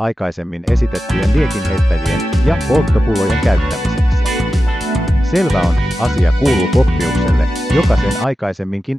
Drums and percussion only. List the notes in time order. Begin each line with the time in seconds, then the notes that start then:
0.68 kick, closed hi-hat
0.95 open hi-hat
1.09 closed hi-hat
1.23 kick, snare, closed hi-hat
1.51 open hi-hat
1.65 closed hi-hat
1.78 kick, closed hi-hat
2.06 open hi-hat
2.20 closed hi-hat
2.33 kick, snare, closed hi-hat
2.61 open hi-hat
2.75 closed hi-hat
2.88 kick, closed hi-hat
3.16 open hi-hat
3.30 closed hi-hat
3.43 kick, snare, closed hi-hat
3.71 open hi-hat
3.85 closed hi-hat
3.98 kick, closed hi-hat
4.12 kick
4.26 open hi-hat
4.40 closed hi-hat
4.53 kick, snare, open hi-hat
4.81 open hi-hat
4.95 closed hi-hat
5.08 kick, closed hi-hat
5.36 open hi-hat
5.50 closed hi-hat
5.63 kick, snare, closed hi-hat
5.91 open hi-hat
6.05 closed hi-hat
6.18 kick, closed hi-hat
6.45 open hi-hat
6.60 closed hi-hat
6.73 kick, snare, closed hi-hat
7.00 open hi-hat
7.15 closed hi-hat
7.28 kick, closed hi-hat
7.56 open hi-hat
7.70 closed hi-hat
7.83 kick, snare, closed hi-hat
8.11 open hi-hat